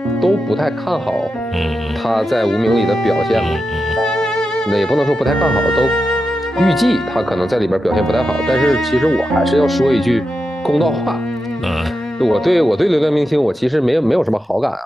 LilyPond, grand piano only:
\new Staff \with { instrumentName = "Grand piano" } { \time 6/8 \key bes \minor \tempo 4. = 45 bes,4. <bes' f''>4. | bes,4. <des'' fes'' g''>4. | des,4. <des'' f'' bes''>4. | <ees, c'' ges'' bes''>4. <f, c'' f'' a''>4. |
bes,4. <des'' f'' bes''>4. | }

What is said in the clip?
都不太看好嗯嗯他在无名里的表现嘛，嗯嗯那也不能说不太看好，都预计他可能在里边表现不太好。但是其实我还是要说一句公道话，嗯我对我对流量明星，我其实没有没有什么好感啊。